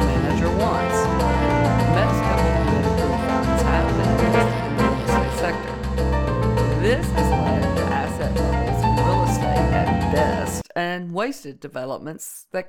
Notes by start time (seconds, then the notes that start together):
Already playing: C2 G3 A3 G4 G5
0.00 cowbell, high conga, low conga, low agogo, long guiro, maracas
0.15 E2 E3 E4 E5, high conga, low agogo, maracas
0.29 F2, cowbell, high conga, low timbale, low agogo, short guiro, maracas
0.45 A3 A4 A5, cowbell, short guiro, maracas
0.59 F3 A3 F4 F5, cowbell, high conga, low agogo, long guiro, maracas
0.74 A3 C4, high conga, low agogo, maracas
0.89 A3 A4 A5, cowbell, high conga, low timbale, short guiro, maracas
1.04 C2 C4 E4, cowbell, high conga, short guiro, maracas
1.19 A#3 D4 A#4 A#5, cowbell, high conga, low agogo, long guiro, maracas
1.34 E3 A#3 D4 E4 E5, high conga, low agogo
1.48 A#1, cowbell, high conga, low timbale, short guiro, maracas
1.64 F3 A3 C4 F4 F5, cowbell, high conga, short guiro, maracas
1.78 F3 A#3, cowbell, high conga, low agogo, long guiro, maracas
1.94 F3 A3 D4 D5 D6, cowbell, high conga, maracas
2.08 cowbell, high conga, low timbale, low agogo, short guiro, maracas
2.23 C2 G3 G4 G5, cowbell, short guiro, maracas
2.37 cowbell, high conga, low conga, low agogo, long guiro, maracas
2.53 E3 E4 E5, high conga, low agogo, maracas
2.67 F2, cowbell, high conga, low timbale, low agogo, short guiro, maracas
2.83 A3 A4 A5, cowbell, short guiro, maracas
2.97 F3 A3 F4 F5, cowbell, high conga, low agogo, long guiro, maracas
3.13 A3 C4, high conga, low agogo, maracas
3.28 A3 A4 A5, cowbell, high conga, low timbale, short guiro, maracas
3.43 C2 C4 E4, cowbell, high conga, short guiro, maracas
3.58 A3 A#3 C4 A#4 A#5, cowbell, high conga, low agogo, long guiro, maracas
3.73 E3 G3 A#3 E4 E5, low agogo, maracas
3.88 A#1 E3 G3, cowbell, high conga, low timbale, short guiro, maracas
4.03 F3 A3 C4 F4 F5, cowbell, high conga, short guiro, maracas
4.18 A#1 F3 A3 A#3 F4 A4 A#4, cowbell, high conga, high timbale, long guiro, maracas
4.32 A#1 F3 A3 A#3 F4 A4 A#4, cowbell, high conga, high timbale, long guiro, maracas
4.78 C2 G3 A#3 C4 G4 A#4 C5, cowbell, high conga, high timbale, long guiro, maracas
5.07 C2 G3 A#3 C4 G4 A#4 C5, cowbell, high conga, high timbale, long guiro, maracas
5.37 G3 A3 E4, cowbell, high conga, low agogo, maracas
5.53 high conga, low agogo, maracas
5.68 cowbell, high conga, low timbale, maracas
5.83 C2, cowbell, high conga, maracas
5.97 A3 A#3 D4 E4, cowbell, high conga, low agogo, maracas
6.12 D5, high conga, low agogo, maracas
6.27 A#1 C5, cowbell, high conga, low timbale, maracas
6.42 A4, cowbell, high conga, maracas
6.57 A3 C4 D4, cowbell, high conga, low agogo, maracas
6.72 cowbell, maracas
6.86 cowbell, high conga, low timbale, low agogo, maracas
7.03 C2, cowbell, maracas
7.16 A3 A#3 D4 E4 A5, cowbell, high conga, low conga, low agogo, maracas
7.32 E2 G5, high conga, low agogo, maracas
7.46 F2 E5, cowbell, high conga, low timbale, low agogo, maracas
7.62 C#5, cowbell, maracas
7.76 G3 A3 E4 D5, cowbell, high conga, low agogo, maracas
7.91 high conga, low agogo, maracas
8.07 cowbell, high conga, low timbale, maracas
8.21 C2, cowbell, high conga, maracas
8.36 A3 A#3 D4 E4 E5, cowbell, high conga, low agogo, maracas
8.52 F5, high conga, low agogo, maracas
8.66 A#1 G5, cowbell, high conga, low timbale, maracas
8.81 A5, cowbell, high conga, maracas
8.97 A3 C4 D4 A#5, cowbell, low agogo, maracas
9.12 A5, cowbell, high conga, maracas
9.27 G5, cowbell, high conga, low timbale, low agogo, maracas
9.41 C2 F#5, cowbell, maracas
9.56 A3 A#3 D4 E4 E5, cowbell, high conga, low conga, low agogo, maracas
9.71 E2 F5, high conga, low agogo, maracas
9.86 F2 G5, cowbell, high conga, low timbale, low agogo, maracas
10.01 G#5, cowbell, high conga, maracas
10.16 G3 A3 E4 A5, cowbell, high conga, low agogo, maracas
10.31 low agogo, maracas
10.45 cowbell, high conga, low timbale, maracas